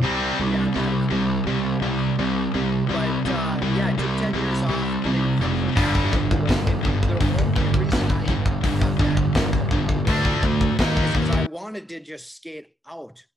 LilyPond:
<<
  \new Staff \with { instrumentName = "Distorted electric guitar" } { \clef bass \time 4/4 \key c \lydian \tempo 4 = 84 <c g c'>8 <c g>8 <c g>8 <c g>8 <c g>8 <c g>8 <c g>8 <c g>8 | <c g>8 <c g>8 <c g>8 <c g>8 <c g>8 <c g>8 <c g>8 <c g>8 | <g, d g>8 <g, d>8 <g, d>8 <g, d>8 <g, d>8 <g, d>8 <g, d>8 <g, d>8 | <g, d>8 <g, d>8 <g, d>8 <g, d>8 <d a d'>8 <d a>8 <dis ais dis'>8 <dis ais>8 | }
  \new Staff \with { instrumentName = "Distorted electric guitar" } { \clef bass \time 4/4 \key c \lydian <c g c'>8 <c g>8 <c g>8 <c g>8 <c g>8 <c g>8 <c g>8 <c g>8 | <c g>8 <c g>8 <c g>8 <c g>8 <c g>8 <c g>8 <c g>8 <c g>8 | <g, d g>8 <g, d>8 <g, d>8 <g, d>8 <g, d>8 <g, d>8 <g, d>8 <g, d>8 | <g, d>8 <g, d>8 <g, d>8 <g, d>8 <d a d'>8 <d a>8 <dis ais dis'>8 <dis ais>8 | }
  \new Staff \with { instrumentName = "Picked electric bass" } { \clef bass \time 4/4 \key c \lydian c,8 c,8 c,8 c,8 c,8 c,8 c,8 c,8 | c,8 c,8 c,8 c,8 c,8 c,8 c,8 f,,8 | g,,8 g,,8 g,,8 g,,8 g,,8 g,,8 g,,8 g,,8 | g,,8 g,,8 g,,8 g,,8 d,8 d,8 dis,8 dis,8 | }
  \new DrumStaff \with { instrumentName = "Drums" } \drummode { \time 4/4 r4 r4 r4 r4 | r4 r4 r4 r4 | <hho bd>16 bd16 bd16 bd16 <hho bd sn>16 bd16 bd16 bd16 <hho bd>16 bd16 bd16 bd16 <hho bd sn>16 bd16 bd16 bd16 | <hho bd>16 bd16 bd16 bd16 <hho bd sn>16 bd16 bd16 bd16 <hho bd>16 bd16 bd16 bd16 <hho bd sn>16 bd16 bd16 bd16 | }
>>